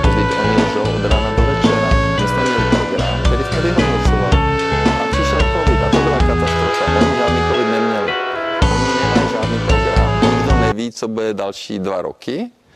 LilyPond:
<<
  \new Staff \with { instrumentName = "Trumpet" } { \time 4/4 \key a \major \tempo 4 = 112 b'4. r8 a'4 cis''4 | b'4. r4. gis'8 fis'8 | a'4. cis''8 a'4 fis'8 gis'8~ | gis'2. fis'8 e'8 |
b'4. r8 a'8. gis'8. fis'8 | }
  \new Staff \with { instrumentName = "Clean electric guitar" } { \time 4/4 \key a \major <cis' a'>8. <b gis'>16 <cis' a'>8 <d' b'>8 <e' cis''>4 <cis' a'>4 | <d' b'>8. <cis' a'>16 <d' b'>8 <e' cis''>8 <fis' d''>4 <d' b'>4 | <cis' a'>8. <b gis'>16 <cis' a'>8 <d' b'>8 <e' cis''>4 <b gis'>4 | <e' b'>8. <cis' a'>16 <e' b'>8 <fis' d''>8 <gis' e''>4 <e' b'>4 |
<cis' a'>8. <b gis'>16 <cis' a'>8 <d' b'>8 <e' cis''>4 <cis' a'>4 | }
  \new Staff \with { instrumentName = "Picked electric bass" } { \clef bass \time 4/4 \key a \major a,,8 r16 a,,8 r16 a,,8. r16 a,,8 a,,8 a,,8 | b,,8 r16 b,,8 r16 b,,8. r16 b,,8 b,,8 b,,8 | cis,8 r16 cis,8 r16 cis,8. r16 cis,8 cis,8 e,8~ | e,8 r16 e,8 r16 e,8 r2 |
a,,8 r16 a,,8 r16 a,,8. r16 a,,8 a,,8 a,,8 | }
  \new DrumStaff \with { instrumentName = "Drums" } \drummode { \time 4/4 <bd cymr>8 cymr8 <cymr sn>8 cymr8 <bd cymr>8 <bd cymr>8 <cymr sn>8 <bd cymr>8 | cymr8 cymr8 <cymr sn>8 <cymr sn>8 <bd cymr>8 cymr8 <cymr sn>8 <bd cymr>8 | <bd cymr>8 cymr8 <cymr sn>8 cymr8 <bd cymr>8 <bd cymr>8 <cymr sn>8 <bd cymr>8 | cymr8 cymr8 <cymr sn>8 cymr8 r4 r4 |
<cymc bd>8 cymr8 <cymr sn>8 cymr8 <bd cymr>8 <bd cymr>8 <cymr sn>8 <bd cymr>8 | }
>>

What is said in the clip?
Vždyť oni lžou od rána do večera. My jsme měli program, který jsme vyhodnocovali. A přišel covid a to byla katastrofa. Oni žádný covid neměli. Oni nemají žádný program, nikdo neví, co bude další dva roky.